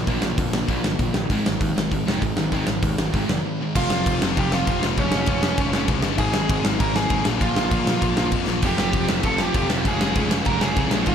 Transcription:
Already playing: A#2 F3 A#3
0.07 A#1 A#2 D3 F3 A#3, kick, open hi-hat
0.22 A#1 A#2 D3 F3, snare
0.38 F2 A#2 D3 F3, kick, open hi-hat
0.52 A#1 A#2 D3 F3, snare
0.66 A#1 A#2 D3 F3, kick, open hi-hat
0.71 A#3
0.82 G1 A#2 D3, snare
0.86 F3
0.99 A#1 A#2 D3 F3 A#3, kick, open hi-hat
1.13 A1 A#2 D3, snare
1.17 F3
1.30 G#1 G#2 D#3 G#3, kick, open hi-hat
1.46 G#1 G#2 D#3, snare
1.61 D#2 G#2 D#3, kick, open hi-hat
1.76 G#1 G#2 D#3, snare
1.91 G#1 G#2 D#3, kick, open hi-hat
2.06 F1 G#2 D#3 G#3, snare
2.22 G#1 G#2 D#3, kick, open hi-hat
2.37 G#1 G#2 D#3 G#3, snare
2.52 G#1 G#2 D#3 G#3, kick, open hi-hat
2.66 G#1 G#2 D#3, snare
2.83 D#2 G#2 D#3, kick, open hi-hat
2.98 G#1 G#2 D#3, snare
3.14 G#1 G#2 D#3 G#3, kick, open hi-hat
3.27 F1 G#2 D#3, snare
3.46 G#2 D#3
3.61 G#2 D#3 G#3
3.75 F1 F2 C3 F3 A3 C4 F4 F5, kick, crash
3.90 F1 F3 A3 C4 F4, snare
4.06 F1 F3 A3 C4 F4, kick, crash
4.22 F1 F3 A3 C4 F4, snare
4.37 F1 F3 A3 C4 F4 G4 G5, kick, crash
4.52 F3 A3 C4 F4 F5, snare
4.67 F1 F3 A3 C4 F4, kick, crash
4.83 F1 F2 C3 F3 A3 C4 F4, snare
4.97 F1 C#3 F3 G#3 C#4 F4 C#5, kick, crash
5.12 F1 C#4 F4, snare
5.16 F3 G#3
5.26 F1 F3 G#3 C#4 F4, kick, crash
5.43 F3 G#3 C#4 F4, snare
5.58 F1 F3 G#3 C#4 F4, kick, crash
5.73 F1 F3 G#3 C#4 F4, snare
5.88 C2 F3 G#3 C#4 F4, kick, crash
6.02 G1 C#3 F3 G#3 C#4 F4, snare
6.16 G#1 G#2 D#3 G#3 C4 D#4 G#4 G#5, kick, crash
6.22 G#3
6.32 G#1 G#2 D#3 G#3 C4 D#4, snare
6.48 G#1 G#2 D#3 G#3 C4 D#4, kick, crash
6.63 G#1 G#2 D#3 G#3 C4 D#4, snare
6.77 G#1 G#2 D#3 G#3 C4 D#4 A#5, kick, crash
6.82 A#4
6.93 G#2 D#3 G#3 C4 D#4 G#4 G#5, snare
7.09 G#1 G#2 D#3 G#3 C4 D#4, kick, crash
7.23 A#2 D3 F3 A#3 F4, snare
7.27 A#1 A#2 F3
7.31 A#3
7.38 A#1 A#2 D3 F3 A#3 F4, kick
7.42 F4 F5, crash
7.54 A#1 A#2 D3 F3 A#3 F4, snare
7.70 A#1 A#2 D3 F3 A#3 F4, kick, crash
7.86 A#2 D3 F3 A#3 F4, snare
8.01 A#1 A#2 D3 F3 A#3 F4, kick, crash
8.17 A#1 A#2 D3 F3 A#3 F4, snare
8.32 F2 A#2 D3 F3 A#3 F4, kick, crash
8.46 A#1 A#2 D3 F3 A#3 F4, snare
8.62 F1 F2 C3 F3 A3 C4 F4 G4, kick, splash, crash
8.67 F3 G5
8.78 F1 F2 C3 F3 A3 C4 F4, snare
8.93 F1 F2 C3 F3 A3 C4 F4, kick, crash
9.08 F1 F2 C3 F3 A3 C4 F4, snare
9.22 F1 F2 C3 F3 A3 C4 F4 A4, kick, crash
9.27 A5
9.38 F2 C3 F3 A3 C4 F4 G4 G5, snare
9.54 F1 F2 C3 F3 A3 C4 F4, kick, crash
9.69 F1 F2 C3 F3 A3 C4 F4, snare
9.83 F1 C#3 F3 G#3 C#4 F4 G#4, kick, crash
9.88 G#5
10.01 F1 C#3 F3 G#3 C#4 F4, snare
10.15 F1 C#3 F3 G#3 C#4 F4, kick, crash
10.30 C#3 F3 G#3 C#4 F4, snare
10.45 F1 C#3 F3 G#3 C#4 F4 A#4 A#5, kick, crash
10.61 F1 C#3 F3 G#3 C#4 F4 G#4 G#5, snare
10.76 C2 C#3 F3 G#3 C#4 F4, kick, crash
10.91 A#1 C#3 F3 G#3 C#4 F4, snare
11.06 G#1 G#2 D#3 G#3 C4 D#4 F4 F5, kick, crash

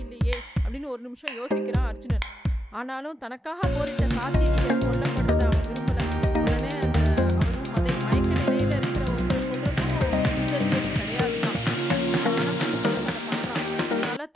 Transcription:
Already playing: G#3 D#4 G4 C5
0.21 kick
0.33 finger snap
0.56 kick
1.28 finger snap
1.51 G#3 D#4 G4 C5
1.75 kick
2.10 kick
2.22 finger snap
2.45 kick
3.63 A#1 C#3 A#3 C#4 F4 C#5, kick, snare, closed hi-hat, crash, riser
3.75 closed hi-hat
3.87 closed hi-hat
3.99 A#2, kick, closed hi-hat
4.11 snare, closed hi-hat
4.23 closed hi-hat
4.34 A#1 A#3 C#4 F4 D#5, kick, closed hi-hat
4.46 closed hi-hat
4.58 snare, closed hi-hat
4.69 A#3 C#4 F4 C5, closed hi-hat
4.81 A#1, closed hi-hat
4.93 closed hi-hat
5.05 snare, closed hi-hat
5.17 A#1, closed hi-hat
5.29 D#2 D#3 A#3 D#4 G4 D#5, closed hi-hat
5.40 D2, closed hi-hat
5.52 D#2, kick, snare, closed hi-hat
5.64 closed hi-hat
5.76 closed hi-hat
5.88 F2, kick, closed hi-hat
6.00 D#2, snare, closed hi-hat
6.12 closed hi-hat
6.23 D#2 G4 D#5, kick, closed hi-hat
6.35 A#3 D#4 G4 D#5, closed hi-hat
6.47 D#3, kick, snare, closed hi-hat
6.59 closed hi-hat
6.70 closed hi-hat
6.82 D#2, closed hi-hat
6.94 D#2, snare, closed hi-hat
7.06 closed hi-hat
7.17 F2 C3 G#3 C4 F4 C5, closed hi-hat
7.30 closed hi-hat
7.41 kick, snare, closed hi-hat
7.53 closed hi-hat
7.65 closed hi-hat
7.77 F3, kick, closed hi-hat
7.89 snare, closed hi-hat
8.01 closed hi-hat
8.12 F2 G#3 C4 F4 G4, kick, closed hi-hat
8.24 closed hi-hat
8.36 snare, closed hi-hat
8.47 G#3 C4 F4 C5, closed hi-hat
8.59 G#1, closed hi-hat
8.71 closed hi-hat
8.83 snare, closed hi-hat
8.95 G#1, closed hi-hat
9.07 A#1, closed hi-hat
9.18 B1, closed hi-hat
9.30 C2 C3 G3 C4 D#4 C5, kick, snare, closed hi-hat
9.42 closed hi-hat
9.54 closed hi-hat
9.65 C2, kick, closed hi-hat
9.77 C2, snare, closed hi-hat
9.90 closed hi-hat
10.01 D#2 D#4 C5, kick, closed hi-hat
10.13 G3 C4 D#4 D#5, closed hi-hat
10.25 C2, kick, snare, closed hi-hat
10.37 C2, closed hi-hat
10.48 closed hi-hat
10.60 G2, closed hi-hat
10.72 snare, closed hi-hat
10.84 G1, closed hi-hat
10.96 A1, kick, closed hi-hat
11.07 closed hi-hat
11.19 A#1 C#3 F3 A#3 C#4 F4 A#4, kick, snare, closed hi-hat
11.31 closed hi-hat
11.43 snare, closed hi-hat
11.55 A#2, kick, closed hi-hat
11.67 snare, clap, closed hi-hat
11.79 closed hi-hat
11.90 A#1 F3 A#3 C#4 C#5, kick, snare, closed hi-hat
12.02 closed hi-hat
12.14 snare, closed hi-hat
12.25 F3 A#3 C#4 A#4, closed hi-hat
12.37 A#1, snare, closed hi-hat
12.49 closed hi-hat
12.61 snare, clap, closed hi-hat
12.73 A#1, closed hi-hat
12.84 D#2 D#3 G3 A#3 D#4 G4 A#4, snare, closed hi-hat
12.96 D2, closed hi-hat
13.08 D#2, kick, snare, closed hi-hat
13.20 closed hi-hat
13.32 snare, closed hi-hat
13.44 F2, kick, closed hi-hat
13.56 D#2, snare, clap, closed hi-hat
13.68 closed hi-hat
13.79 D#2 D#4 F4, kick, snare, closed hi-hat
13.91 G3 A#3 D#4 A#4, closed hi-hat
14.03 D#3, kick, snare, closed hi-hat

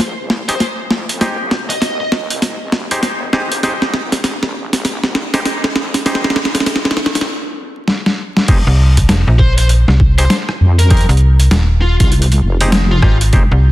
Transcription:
Already playing: A#1
0.18 C2
0.30 snare
0.48 D#4 G4 G#4 C5, closed hi-hat
0.60 snare, closed hi-hat
0.91 F2, snare
1.09 closed hi-hat
1.21 D#4 G4 G#4 C5, snare, closed hi-hat
1.40 C2
1.51 snare
1.69 D#5, closed hi-hat
1.81 D#1 D#5, snare, closed hi-hat
2.00 D#5
2.12 snare
2.30 C2, closed hi-hat
2.42 snare, closed hi-hat
2.72 F1, snare
2.91 D#4 G4 G#4 C5, closed hi-hat
3.03 snare, closed hi-hat
3.33 G#1 D#4 G4 G#4 C5, snare
3.52 closed hi-hat
3.63 F1 D#4 G4 G#4 C5, snare, closed hi-hat
3.82 C2, snare
3.94 snare
4.12 snare, closed hi-hat
4.24 F1, snare, closed hi-hat
4.43 A#1, snare
4.73 snare, closed hi-hat
4.85 snare, closed hi-hat
5.03 C2, snare
5.15 snare
5.34 D#4 G4 G#4 C5, snare, closed hi-hat
5.45 snare, closed hi-hat
5.64 snare
5.76 F2, snare
5.94 snare, closed hi-hat
6.06 D#4 G4 G#4 C5, snare, closed hi-hat
6.15 snare
6.24 C2, snare
6.30 snare
6.36 snare
6.45 snare
6.55 snare, closed hi-hat
6.60 snare
6.66 D#1, snare, closed hi-hat
6.76 snare
6.85 snare
6.91 snare
6.97 snare
7.06 snare
7.15 G#1, snare, closed hi-hat
7.21 snare
7.88 snare
8.06 snare
8.37 snare
8.48 F1 D#4 G4 G#4 C5, kick, closed hi-hat, crash
8.67 C2
8.97 kick, closed hi-hat
9.09 F1, snare, closed hi-hat
9.27 A#1
9.39 C5, kick
9.58 C5, closed hi-hat
9.69 closed hi-hat
9.88 C2, snare
10.00 kick
10.18 D#4 G4 G#4 C5, closed hi-hat
10.30 snare, closed hi-hat
10.49 cross-stick
10.61 F2
10.79 A#4, closed hi-hat
10.91 D#4 G4 G#4 A#4 C5, kick, closed hi-hat
10.97 closed hi-hat
11.01 closed hi-hat
11.09 C2, closed hi-hat
11.11 closed hi-hat
11.17 closed hi-hat
11.40 closed hi-hat
11.51 D#1, snare, closed hi-hat
11.82 F4
12.00 C2 F4, kick, closed hi-hat
12.12 closed hi-hat
12.22 closed hi-hat
12.32 closed hi-hat
12.42 F1
12.61 D#4 G4 G#4 C5, closed hi-hat
12.72 snare, closed hi-hat
12.92 F4
13.02 G#1 D#4 F4 G4 G#4 C5, kick, cross-stick
13.21 closed hi-hat
13.33 F1 D#4 G4 G#4 C5, kick, closed hi-hat
13.51 C2

